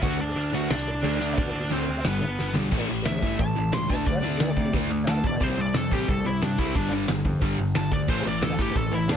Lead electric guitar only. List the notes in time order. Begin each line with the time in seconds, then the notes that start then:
0.02 F#4 F#5
0.20 D4 D5
0.55 F#4 F#5
0.70 D4 D5
1.39 D4 D5
1.72 C4 C5
2.06 B3 B4
3.06 E5
3.41 A5
3.74 C6
3.90 A5
4.06 D5
5.09 A5
5.27 D5
5.43 C5
5.61 D5
5.77 A4
5.93 G4
6.10 A4
6.26 E4
6.43 D4
6.59 E4
6.76 D4
7.76 A5
7.93 D5
8.09 C5
8.27 D5
8.44 A4
8.62 G4
8.77 A4
8.94 E4
9.11 D4